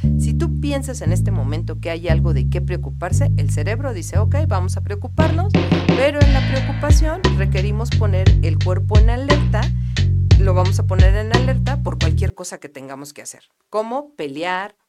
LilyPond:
<<
  \new Staff \with { instrumentName = "Fingered electric bass" } { \clef bass \time 6/8 \key a \mixolydian \tempo 4. = 59 d,4. a,,4. | cis,4. gis,,4. | fis,,4. fis,,4. | a,,4. cis,4 fis,,8 |
g,,4. b,,4 fis,,8 | g,,4. b,,4 e,,8 | }
  \new DrumStaff \with { instrumentName = "Drums" } \drummode { \time 6/8 r4. r4. | r4. r4. | r4. sn8 sn16 sn16 sn8 | <cymc hh bd>8 hh8 <hh bd>8 <hh ss>8 hh8 hh8 |
<hh bd>8 hh8 <hh bd>8 <hh ss>8 hh8 hh8 | <hh bd>8 hh8 <hh bd>8 <hh ss>8 hh8 hh8 | }
>>